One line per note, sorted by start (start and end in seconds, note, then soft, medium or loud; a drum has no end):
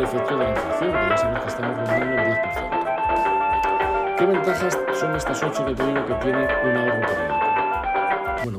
0.01 0.38 A1 loud
0.01 0.54 A2 medium
0.01 0.11 G3 medium
0.01 0.11 C#4 medium
0.01 0.12 E4 medium
0.01 0.15 G4 medium
0.01 0.15 A4 medium
0.01 0.15 C#5 medium
0.01 0.14 E5 medium
0.01 pandeiro medium
0.15 0.26 G3 medium
0.15 0.31 G3 medium
0.15 0.26 C#4 medium
0.15 0.27 E4 medium
0.15 0.26 A4 medium
0.15 0.27 C#5 medium
0.15 0.27 E5 medium
0.15 pandeiro soft
0.28 0.65 G3 medium
0.28 0.43 A3 medium
0.28 0.66 C#4 medium
0.28 0.66 E4 medium
0.28 muted cavaquinho stroke soft
0.28 pandeiro medium
0.39 0.54 A1 loud
0.39 0.59 C4 medium
0.39 0.54 A4 medium
0.39 0.55 C#5 medium
0.39 0.54 E5 medium
0.39 pandeiro medium
0.55 0.97 E2 loud
0.55 1.08 E3 medium
0.55 0.73 C#4 medium
0.55 0.68 G4 medium
0.55 0.69 A4 soft
0.55 0.69 C#5 medium
0.55 0.68 E5 medium
0.55 pandeiro medium
0.70 1.07 G3 medium
0.70 1.07 C#4 medium
0.70 0.84 D4 medium
0.70 1.07 E4 medium
0.70 0.80 A4 medium
0.70 0.80 C#5 medium
0.70 0.81 E5 medium
0.70 pandeiro soft
0.81 0.96 D#4 loud
0.81 muted cavaquinho stroke soft
0.81 pandeiro medium
0.93 1.08 A#1 medium
0.93 1.10 F4 loud
0.93 1.08 A4 medium
0.93 1.08 C#5 medium
0.93 1.08 E5 medium
0.93 pandeiro medium
1.09 1.33 C2 medium
1.09 1.61 C3 medium
1.09 1.36 G3 medium
1.09 1.36 A#3 medium
1.09 1.22 E4 soft
1.09 1.36 E4 medium
1.09 1.27 E4 loud
1.09 1.23 A#4 soft
1.09 1.23 C5 soft
1.09 1.22 E5 medium
1.09 pandeiro medium
1.23 1.48 A#4 medium
1.23 1.47 C5 medium
1.23 1.46 E5 medium
1.23 pandeiro soft
1.35 1.61 C2 medium
1.35 pandeiro medium
1.47 1.59 G3 medium
1.47 1.59 A#3 medium
1.47 1.59 E4 medium
1.47 1.76 A#4 medium
1.47 1.75 C5 medium
1.47 1.75 E5 medium
1.47 pandeiro medium
1.63 1.89 D2 medium
1.63 2.15 G2 medium
1.63 1.87 G3 medium
1.63 1.87 A#3 medium
1.63 1.87 E4 medium
1.63 pandeiro medium
1.77 1.89 A#4 medium
1.77 1.89 C5 medium
1.77 1.90 E5 medium
1.77 pandeiro soft
1.89 2.15 E2 medium
1.89 2.08 G3 medium
1.89 2.08 A#3 medium
1.89 2.03 E4 soft
1.89 2.08 E4 medium
1.89 2.02 A#4 soft
1.89 2.02 C5 medium
1.89 1.99 E5 loud
1.89 2.01 E5 medium
1.89 pandeiro medium
1.98 2.06 F5 medium
1.98 pandeiro medium
2.02 2.17 A#4 medium
2.02 2.16 C5 medium
2.02 2.16 E5 medium
2.02 2.44 E5 loud
2.17 2.52 F2 loud
2.17 2.69 F3 medium
2.17 2.43 C4 medium
2.17 2.43 E4 medium
2.17 2.30 F4 soft
2.17 2.31 A4 soft
2.17 2.44 A4 medium
2.17 2.31 C5 medium
2.17 2.31 E5 medium
2.17 pandeiro medium
2.32 2.42 A4 medium
2.32 2.42 C5 medium
2.32 2.43 E5 medium
2.32 pandeiro soft
2.42 2.54 F4 medium
2.42 2.54 A4 medium
2.42 2.55 C5 medium
2.42 2.55 E5 medium
2.42 2.70 F5 medium
2.42 pandeiro medium
2.55 2.69 C2 medium
2.55 2.80 C4 medium
2.55 2.80 E4 medium
2.55 2.80 A4 medium
2.55 muted cavaquinho stroke soft
2.55 pandeiro medium
2.70 3.07 F2 medium
2.70 3.23 C3 medium
2.70 2.84 F4 soft
2.70 2.84 A4 soft
2.70 2.85 C5 soft
2.70 2.84 E5 soft
2.70 2.84 A5 medium
2.70 pandeiro medium
2.85 3.09 C4 medium
2.85 3.09 E4 medium
2.85 3.09 A4 medium
2.85 3.10 A4 medium
2.85 3.09 C5 medium
2.85 3.08 E5 medium
2.85 2.98 G5 medium
2.85 pandeiro soft
2.96 4.05 A5 loud
2.96 pandeiro medium
3.09 3.23 F2 medium
3.09 3.61 D4 medium
3.09 3.61 F4 medium
3.09 3.24 A4 soft
3.09 3.61 A#4 medium
3.09 3.24 C5 medium
3.09 3.23 E5 medium
3.09 pandeiro medium
3.25 3.60 G2 loud
3.25 3.78 G3 medium
3.25 3.38 G4 soft
3.25 3.38 A#4 soft
3.25 3.39 D5 medium
3.25 3.39 F5 soft
3.25 pandeiro medium
3.40 3.51 A#4 soft
3.40 3.51 D5 medium
3.40 3.51 F5 medium
3.40 pandeiro soft
3.51 muted cavaquinho stroke soft
3.51 pandeiro medium
3.64 3.76 G2 medium
3.64 3.88 D4 medium
3.64 3.89 F4 medium
3.64 3.92 A#4 soft
3.64 3.89 A#4 medium
3.64 3.91 D5 medium
3.64 3.91 F5 medium
3.64 pandeiro medium
3.80 4.31 D3 medium
3.80 4.26 G3 medium
3.80 pandeiro medium
3.94 4.30 D4 medium
3.94 4.31 F4 medium
3.94 4.05 A#4 soft
3.94 4.31 A#4 medium
3.94 4.06 D5 medium
3.94 4.06 F5 medium
3.94 pandeiro soft
4.04 4.19 G4 soft
4.04 4.18 A#4 soft
4.04 4.17 D5 soft
4.04 4.16 F5 soft
4.04 4.32 G5 medium
4.04 pandeiro medium
4.17 4.32 A#4 medium
4.17 4.32 D5 medium
4.17 4.31 F5 medium
4.17 pandeiro medium
4.33 4.68 G2 loud
4.33 4.86 G3 medium
4.33 4.70 C4 medium
4.33 4.46 F4 soft
4.33 4.70 F4 medium
4.33 4.47 A#4 soft
4.33 4.71 A#4 medium
4.33 4.47 C5 medium
4.33 4.49 F5 medium
4.33 4.47 F5 medium
4.33 pandeiro medium
4.48 4.58 A#4 medium
4.48 4.59 C5 medium
4.48 4.59 E5 medium
4.48 4.59 F5 medium
4.48 pandeiro soft
4.59 4.70 F4 medium
4.59 4.70 A#4 medium
4.59 4.71 C5 medium
4.59 4.74 D5 medium
4.59 4.71 F5 medium
4.59 pandeiro medium
4.71 4.85 G2 loud
4.71 4.96 C4 medium
4.71 4.96 F4 medium
4.71 4.96 A#4 medium
4.71 5.28 C5 medium
4.71 muted cavaquinho stroke soft
4.71 pandeiro medium
4.87 5.22 G2 loud
4.87 5.25 G3 medium
4.87 5.00 F4 soft
4.87 5.00 A#4 medium
4.87 5.00 C5 soft
4.87 5.00 F5 medium
4.87 pandeiro medium
5.01 5.25 C4 medium
5.01 5.25 F4 medium
5.01 5.25 A#4 medium
5.01 5.24 C5 medium
5.01 5.23 F5 medium
5.01 pandeiro soft
5.14 pandeiro medium
5.25 5.39 E2 medium
5.25 5.77 G3 medium
5.25 5.77 C#4 medium
5.25 5.77 E4 medium
5.25 5.40 A#4 medium
5.25 5.39 C5 medium
5.25 5.39 F5 medium
5.25 pandeiro medium
5.41 5.76 A2 loud
5.41 5.93 A2 medium
5.41 5.54 G4 soft
5.41 5.54 A4 soft
5.41 5.54 C#5 soft
5.41 5.54 E5 medium
5.41 pandeiro medium
5.55 5.67 A4 soft
5.55 5.67 C#5 medium
5.55 5.68 E5 medium
5.55 pandeiro soft
5.67 muted cavaquinho stroke soft
5.67 pandeiro medium
5.80 5.92 A2 medium
5.80 6.04 G3 medium
5.80 6.04 C#4 medium
5.80 6.04 E4 medium
5.80 6.08 A4 soft
5.80 6.07 C#5 medium
5.80 6.07 E5 medium
5.80 pandeiro medium
5.95 6.41 A2 medium
5.95 6.47 E3 medium
5.95 pandeiro medium
6.09 6.32 G3 medium
6.09 6.32 C#4 medium
6.09 6.32 E4 medium
6.09 6.21 A4 medium
6.09 6.22 C#5 medium
6.09 6.22 E5 medium
6.09 pandeiro soft
6.21 6.34 G4 soft
6.21 6.34 A4 medium
6.21 6.34 C#5 soft
6.21 7.27 D5 loud
6.21 6.33 E5 soft
6.21 pandeiro medium
6.33 6.84 F3 medium
6.33 6.85 C4 medium
6.33 6.85 D4 medium
6.33 6.48 A4 medium
6.33 6.48 C#5 medium
6.33 6.47 E5 medium
6.33 pandeiro medium
6.49 6.84 A2 loud
6.49 7.01 A2 medium
6.49 6.62 F4 soft
6.49 6.62 A4 medium
6.49 6.63 C5 medium
6.49 6.63 D5 medium
6.49 pandeiro medium
6.64 6.74 A4 medium
6.64 6.75 C5 medium
6.64 6.76 D5 medium
6.64 pandeiro soft
6.75 6.86 F4 medium
6.75 6.86 A4 medium
6.75 6.87 C5 medium
6.75 6.87 D5 medium
6.75 pandeiro medium
6.87 7.00 A2 loud
6.87 7.12 F3 medium
6.87 7.12 C4 medium
6.87 7.12 D4 medium
6.87 muted cavaquinho stroke soft
6.87 pandeiro medium
7.02 7.37 A2 loud
7.02 7.55 A2 medium
7.02 7.16 F4 soft
7.02 7.16 A4 soft
7.02 7.16 C5 soft
7.02 7.16 D5 soft
7.02 pandeiro medium
7.17 7.40 F3 medium
7.17 7.40 C4 medium
7.17 7.40 D4 medium
7.17 7.42 A4 medium
7.17 7.41 C5 medium
7.17 7.40 D5 medium
7.17 pandeiro soft
7.29 7.80 A5 loud
7.29 pandeiro medium
7.41 7.54 A2 medium
7.41 7.92 F3 medium
7.41 7.93 B3 medium
7.41 7.93 D4 medium
7.41 7.56 A4 medium
7.41 7.55 C5 medium
7.41 7.55 D5 medium
7.41 pandeiro medium
7.56 7.91 G2 loud
7.56 8.09 G2 medium
7.56 7.69 D4 soft
7.56 7.70 G4 soft
7.56 7.70 B4 soft
7.56 7.70 F5 medium
7.56 pandeiro medium
7.71 7.82 G4 soft
7.71 7.82 B4 medium
7.71 7.82 F5 medium
7.71 pandeiro soft
7.82 8.14 G5 medium
7.82 muted cavaquinho stroke soft
7.82 pandeiro medium
7.94 8.07 G2 medium
7.94 8.19 F3 medium
7.94 8.19 B3 medium
7.94 8.19 D4 medium
7.94 8.23 G4 medium
7.94 8.22 B4 medium
7.94 8.22 F5 medium
7.94 pandeiro medium
8.10 8.44 D3 medium
8.10 8.44 G3 medium
8.10 8.32 F5 medium
8.10 pandeiro medium
8.25 8.44 F3 medium
8.25 8.44 B3 medium
8.25 8.44 D4 medium
8.25 8.36 G4 medium
8.25 8.37 B4 medium
8.25 8.37 F5 medium
8.25 pandeiro soft
8.32 8.40 F5 medium
8.37 8.44 D4 soft
8.37 8.44 G4 soft
8.37 8.44 B4 soft
8.37 8.44 E5 loud
8.37 8.44 F5 soft
8.37 pandeiro medium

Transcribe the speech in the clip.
efecto de la inflación, que ya sabes que estamos rondando el 10%. ¿Qué ventajas son estas 8 que te digo que tiene un ahorro periódico? Bueno,